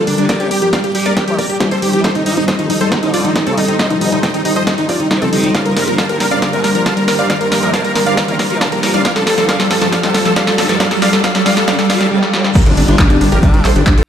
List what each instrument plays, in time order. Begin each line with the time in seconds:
Already playing: analog synth pad G3 G4 A#4 D5, riser
0.07 synth pluck G3 D4, supersaw synth D4, open hi-hat
0.18 synth pluck G3 D4, supersaw synth D4, closed hi-hat
0.29 synth pluck G3 D5, supersaw synth A#4 D5, kick, snare, closed hi-hat
0.40 synth pluck C4 G4, supersaw synth G4, closed hi-hat
0.51 synth pluck G3 G4, supersaw synth G4, open hi-hat
0.62 synth pluck F3 G4, supersaw synth G4, closed hi-hat
0.73 synth pluck G3 F5, supersaw synth D5 F5, kick, snare, closed hi-hat
0.84 synth pluck G3 G4, supersaw synth G4, closed hi-hat
0.95 synth pluck G3 G4, supersaw synth G4, open hi-hat
1.06 synth pluck C4 D5, supersaw synth A#4 D5, closed hi-hat
1.17 synth pluck G3 G4, supersaw synth G4, kick, snare, closed hi-hat
1.28 synth pluck F3 G4, supersaw synth G4, closed hi-hat
1.39 synth pluck G3 D5, supersaw synth A#4 D5, kick, open hi-hat
1.49 synth pluck G3 G4, supersaw synth G4, closed hi-hat
1.60 synth pluck G3 G4, supersaw synth G4, kick, snare, closed hi-hat
1.71 synth pluck C4 C5, supersaw synth A4 C5, closed hi-hat
1.82 synth pluck G3 G4, supersaw synth G4, open hi-hat
1.93 synth pluck F3 G4, supersaw synth G4, closed hi-hat
2.04 synth pluck G3 C5, analog synth pad D#4 A4 C5, supersaw synth A4 C5, kick, snare, closed hi-hat
2.15 synth pluck G3 D#4, supersaw synth D#4, closed hi-hat
2.26 synth pluck G3 D#4, supersaw synth D#4, open hi-hat
2.37 synth pluck C4 D#4, supersaw synth D#4, closed hi-hat
2.48 synth pluck G3 D#5, supersaw synth C5 D#5, kick, snare, closed hi-hat
2.59 synth pluck F3 D#4, supersaw synth D#4, closed hi-hat
2.70 synth pluck G3 D#4, supersaw synth D#4, open hi-hat
2.81 synth pluck G3 C5, supersaw synth A4 C5, closed hi-hat
2.92 synth pluck G3 D#4, supersaw synth D#4, kick, snare, closed hi-hat
3.03 synth pluck C4 D#4, supersaw synth D#4, closed hi-hat
3.14 synth pluck G3 D5, supersaw synth F4 D5, open hi-hat
3.25 synth pluck F3 D#4, supersaw synth D#4, closed hi-hat
3.36 synth pluck G3 D#4, supersaw synth D#4, kick, snare, closed hi-hat
3.47 synth pluck G3 A4, supersaw synth C4 A4, closed hi-hat
3.57 synth pluck G3 D#4, supersaw synth D#4, open hi-hat
3.68 synth pluck C4 D#4, supersaw synth D#4, closed hi-hat
3.79 synth pluck G3 D#5, supersaw synth C5 D#5, kick, snare, closed hi-hat
3.90 synth pluck F3 D#4, supersaw synth D#4, closed hi-hat
4.01 synth pluck G3 D#4, supersaw synth D#4, open hi-hat
4.12 synth pluck G3 D#4, supersaw synth D#4, closed hi-hat
4.23 synth pluck G3 G5, supersaw synth D#5 G5, kick, snare, closed hi-hat
4.34 synth pluck C4 D#4, supersaw synth D#4, closed hi-hat
4.45 synth pluck G3 D#4, supersaw synth D#4, open hi-hat
4.56 synth pluck F3 D#5, supersaw synth C5 D#5, closed hi-hat
4.67 synth pluck G3 D#4, supersaw synth D#4, kick, snare, closed hi-hat
4.78 synth pluck G3 D#4, supersaw synth D#4, closed hi-hat
4.89 synth pluck G3 D5, supersaw synth F4 D5, kick, open hi-hat
5.00 synth pluck C4 D#4, supersaw synth D#4, closed hi-hat
5.11 synth pluck G3 D#4, supersaw synth D#4, kick, snare, closed hi-hat
5.22 synth pluck F3 A4, supersaw synth C4 A4, closed hi-hat
5.33 synth pluck G3 D#4, supersaw synth D#4, open hi-hat
5.44 synth pluck G3 D#4, supersaw synth D#4, closed hi-hat
5.55 synth pluck G3 F5, analog synth pad D4 A#4, supersaw synth D5 F5, kick, snare, closed hi-hat
5.65 synth pluck G3 A#4, supersaw synth A#4, closed hi-hat
5.76 synth pluck G3 A#4, supersaw synth A#4, snare, open hi-hat
5.87 synth pluck F3 A#4, supersaw synth A#4, closed hi-hat
5.98 synth pluck G3 A5, supersaw synth F5 A5, kick, snare, closed hi-hat
6.09 synth pluck G3 A#4, supersaw synth A#4, closed hi-hat
6.20 synth pluck G3 A#4, supersaw synth A#4, snare, open hi-hat
6.31 synth pluck G3 F5, supersaw synth D5 F5, closed hi-hat
6.42 synth pluck G3 F5, supersaw synth D5 F5, kick, snare, closed hi-hat
6.53 synth pluck G3 A#4, supersaw synth A#4, closed hi-hat
6.64 synth pluck G3 A#4, supersaw synth A#4, snare, open hi-hat
6.75 synth pluck F3 A#4, supersaw synth A#4, closed hi-hat
6.86 synth pluck G3 A5, supersaw synth F5 A5, kick, snare, closed hi-hat
6.97 synth pluck G3 A#4, supersaw synth A#4, closed hi-hat
7.08 synth pluck G3 A#4, supersaw synth A#4, snare, open hi-hat
7.19 synth pluck G3 F5, supersaw synth D5 F5, closed hi-hat
7.30 synth pluck G3 F5, supersaw synth D5 F5, kick, snare, closed hi-hat
7.41 synth pluck G3 A#4, supersaw synth A#4, closed hi-hat
7.52 synth pluck G3 A#4, supersaw synth A#4, snare, open hi-hat
7.63 synth pluck F3 A#4, supersaw synth A#4, closed hi-hat
7.74 synth pluck G3 A5, supersaw synth F5 A5, kick, snare, closed hi-hat
7.84 synth pluck G3 A#4, supersaw synth A#4, closed hi-hat
7.95 synth pluck G3 A#4, supersaw synth A#4, snare, open hi-hat
8.06 synth pluck G3 F5, supersaw synth D5 F5, closed hi-hat
8.17 synth pluck G3 F5, supersaw synth D5 F5, kick, snare, closed hi-hat
8.28 synth pluck G3 A#4, supersaw synth A#4, closed hi-hat
8.39 synth pluck G3 A#4, supersaw synth A#4, kick, snare, open hi-hat
8.50 synth pluck F3 A#4, supersaw synth A#4
8.61 synth pluck G3 A5, supersaw synth F5 A5, kick, snare, closed hi-hat
8.72 synth pluck G3 A#4, supersaw synth A#4, closed hi-hat
8.83 synth pluck G3 A#4, supersaw synth A#4, snare, open hi-hat
8.94 synth pluck G3 F5, supersaw synth D5 F5, closed hi-hat
9.05 synth pluck G3 F5, analog synth pad G3 F4 A4, supersaw synth D5 F5, kick, snare, closed hi-hat
9.16 synth pluck G3 A4, supersaw synth A4, snare, closed hi-hat
9.27 synth pluck G3 A4, supersaw synth A4, snare, open hi-hat
9.38 synth pluck F3 A4, supersaw synth A4, snare, closed hi-hat
9.49 synth pluck G3 F5, supersaw synth D5 F5, kick, snare, closed hi-hat
9.60 synth pluck G3 A4, supersaw synth A4, snare, closed hi-hat
9.70 synth pluck G3 A4, supersaw synth A4, snare, open hi-hat
9.82 synth pluck F3 A4, supersaw synth A4, snare, closed hi-hat
9.92 synth pluck G3 F5, supersaw synth D5 F5, kick, snare, closed hi-hat
10.03 synth pluck G3 A4, supersaw synth A4, snare, closed hi-hat
10.14 synth pluck G3 A4, supersaw synth A4, snare, open hi-hat
10.25 synth pluck F3 A4, supersaw synth A4, snare, closed hi-hat
10.36 synth pluck G3 F5, supersaw synth D5 F5, kick, snare, closed hi-hat
10.47 synth pluck G3 A4, supersaw synth A4, snare, closed hi-hat
10.58 synth pluck G3 A4, supersaw synth A4, snare, open hi-hat
10.69 synth pluck F3 A4, supersaw synth A4, snare, closed hi-hat
10.80 synth pluck G3 F5, analog synth pad D5, supersaw synth D5 F5, kick, snare, closed hi-hat
10.91 synth pluck G3 A4, supersaw synth A4, snare, closed hi-hat
11.02 synth pluck G3 F5, supersaw synth D5 F5, snare, open hi-hat
11.13 synth pluck G3 A4, supersaw synth A4, snare, closed hi-hat
11.24 synth pluck G3 F5, supersaw synth D5 F5, kick, snare, closed hi-hat
11.35 synth pluck G3 A4, supersaw synth A4, snare, closed hi-hat
11.46 synth pluck G3 F5, supersaw synth D5 F5, snare, open hi-hat
11.57 synth pluck G3 A4, supersaw synth A4, snare, closed hi-hat
11.67 synth pluck G3 F5, supersaw synth D5 F5, kick, snare, closed hi-hat
11.79 synth pluck G3 A4, supersaw synth A4, snare, closed hi-hat
11.90 synth pluck G3 F5, supersaw synth D5 F5, kick, snare, open hi-hat
12.00 synth pluck G3 A4, supersaw synth A4, snare, closed hi-hat
12.12 synth pluck G3
12.23 synth pluck G3, snare
12.33 synth pluck G3, snare
12.44 synth pluck G3, snare
12.55 synth pluck G3 A#4, analog synth pad G3 G4 A#4 D5, supersaw synth G4 A#4, kick, closed hi-hat, crash, downlifter
12.66 analog synth bass G1, synth pluck F3 D4, supersaw synth D4, closed hi-hat
12.77 analog synth bass G1, synth pluck G3 D4, supersaw synth D4, open hi-hat
12.88 analog synth bass G1, synth pluck G3 D4, supersaw synth D4, closed hi-hat
12.99 synth pluck G3 D5, supersaw synth A#4 D5, kick, clap, closed hi-hat
13.10 analog synth bass G1, synth pluck G3 D4, supersaw synth D4, closed hi-hat
13.21 analog synth bass G1, synth pluck G3 D4, supersaw synth D4, open hi-hat
13.32 analog synth bass G1, synth pluck F3 A#4, supersaw synth G4 A#4, closed hi-hat
13.43 synth pluck G3 D4, supersaw synth D4, kick, closed hi-hat
13.54 analog synth bass G1, synth pluck G3 D4, supersaw synth D4, closed hi-hat
13.65 analog synth bass A1, synth pluck G3 C5, supersaw synth A4 C5, clap, open hi-hat
13.76 analog synth bass G1, synth pluck G3 D4, supersaw synth D4, closed hi-hat
13.87 synth pluck G3 D4, supersaw synth D4, kick, clap, closed hi-hat
13.98 analog synth bass G1, synth pluck F3 A4, supersaw synth F4 A4, closed hi-hat